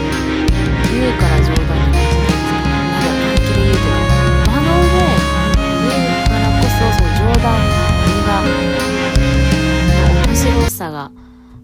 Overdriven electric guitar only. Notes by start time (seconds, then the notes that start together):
Already playing: D#3 F3 C#4 D#4 G4
0.12 F3 C#4 D#4
0.16 G4
0.48 D#4 G4
0.52 C#4
1.54 C#3 F3 G#3
1.60 C4 G#4
3.00 F3 G#3 C4
3.05 G#4
3.35 G#4
3.40 G#3
4.43 C#3 F3 G#3
4.51 G#4
5.89 F3 G#3 C4
5.93 G#4
6.24 C4 G#4
6.29 G#3
7.32 F2 D#3
7.37 G#3 C4 G#4
8.78 D#3 G#3 C4
8.82 G#4
9.15 G#3 C4 G#4
9.19 D#3
10.23 D#3 F3 C#4
10.28 D#4 G4